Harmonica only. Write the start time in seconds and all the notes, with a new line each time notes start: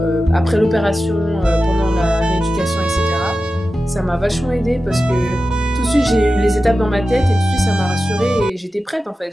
1.45 E5
1.64 A4
1.83 B4
2.02 E5
2.21 A4
2.41 B4
2.59 C#5
4.91 E5
5.12 B4
5.50 B4
5.87 E5
6.08 F#5
7.05 G5
8.20 D5
8.41 B4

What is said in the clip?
après l'opération, pendant la rééducation, etc., ça m'a vachement aidé parce que tout de suite j'ai eu les étapes dans ma tête et tout de suite ça m'a rassurée et j'étais prête en fait.